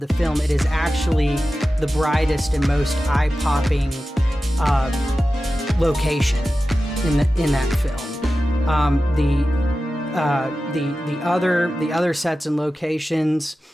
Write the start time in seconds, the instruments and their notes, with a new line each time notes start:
0.10 analog synth bass C2, analog polysynth A#3 D4 D#4 C5, ambient pad C4 D#4 A#4, kick, shaker
0.25 closed hi-hat
0.35 analog synth bass C2, open hi-hat, shaker
0.50 closed hi-hat, shaker
0.60 analog polysynth A#3 D4 D#4 D#5, kick, clap, shaker
0.86 analog polysynth A#3 D4 D#4 C5, synth pluck G5, open hi-hat, shaker
1.01 analog synth bass C2, closed hi-hat, shaker
1.12 synth pluck F5, kick, shaker
1.26 analog polysynth A#3 D4 D#4 C5
1.37 analog synth bass G1, open hi-hat, shaker
1.52 analog polysynth A#3 D4 D#4 C5, closed hi-hat, shaker
1.62 analog synth bass G1, synth pluck D#5, kick, clap, shaker
1.78 closed hi-hat
1.88 analog synth bass A#1, open hi-hat, shaker
2.03 closed hi-hat, shaker
2.13 analog synth bass C2, analog polysynth A#3 D4 D#4 C5, synth pluck G5, kick, shaker
2.28 closed hi-hat
2.38 analog synth bass C2, kick, open hi-hat, shaker
2.54 closed hi-hat, shaker
2.64 analog polysynth A#3 D4 D#4 D#5, kick, clap, shaker
2.89 analog polysynth A#3 D4 D#4 C5, open hi-hat, shaker
3.04 analog synth bass C2, closed hi-hat, shaker
3.14 kick, shaker
3.30 analog polysynth A#3 D4 D#4 C5
3.40 analog synth bass C2, open hi-hat, shaker
3.55 analog polysynth A#3 D4 D#4 C5, closed hi-hat, shaker
3.65 kick, clap, shaker
3.81 analog synth bass C2, closed hi-hat
3.91 open hi-hat, shaker
4.06 closed hi-hat, shaker
4.16 analog synth bass A#1, analog polysynth A#3 C#4 G#4 C5, string machine A#3 A#5, ambient pad C4 C#4 G#4, kick, shaker
4.32 closed hi-hat
4.42 analog synth bass A#1, open hi-hat, shaker
4.57 closed hi-hat, shaker
4.67 analog polysynth A#3 C#4 G#4 D#5, kick, clap, shaker
4.93 analog polysynth A#3 C#4 G#4 C5, digital synth lead A#4, synth pluck G5, open hi-hat, shaker
5.08 analog synth bass A#1, digital synth lead C#5, closed hi-hat, shaker
5.18 digital synth lead C#5, synth pluck F5, kick, shaker
5.33 analog polysynth A#3 C#4 G#4 C5
5.44 analog synth bass F1, digital synth lead F5, open hi-hat, shaker
5.58 analog polysynth A#3 C#4 G#4 C5, digital synth lead F5, closed hi-hat, shaker
5.69 analog synth bass F2, digital synth lead D#5, synth pluck G#5, kick, clap, shaker
5.84 digital synth lead D#5, closed hi-hat
5.95 analog synth bass G#1, synth pluck A#5, open hi-hat, shaker
6.10 closed hi-hat, shaker
6.20 analog synth bass G1, analog polysynth A3 F4 G4 A#4, ambient pad A#3 F4 A#4, kick, shaker
6.35 digital synth lead D5, closed hi-hat
6.45 analog synth bass G1, kick, open hi-hat, shaker
6.61 closed hi-hat, shaker
6.70 analog polysynth A3 F4 G4 D5, kick, clap, shaker
6.96 analog polysynth A3 F4 G4 A#4, digital synth lead D5, open hi-hat, shaker
7.11 analog synth bass G1, closed hi-hat, shaker
7.22 kick, shaker
7.36 analog polysynth A3 F4 G4 A#4, closed hi-hat
7.47 analog synth bass G1, open hi-hat, shaker
7.62 analog polysynth A3 F4 G4 A#4, closed hi-hat, shaker
7.72 digital synth lead D5, kick, clap, shaker
7.88 analog synth bass G1, digital synth lead D5, closed hi-hat
7.98 digital synth lead D5, open hi-hat, shaker
8.13 closed hi-hat, shaker
8.22 analog synth bass C2, ambient pad D#3 A#4 D5, analog polysynth A#3 D4 D#4 C5, synth pluck C6, snare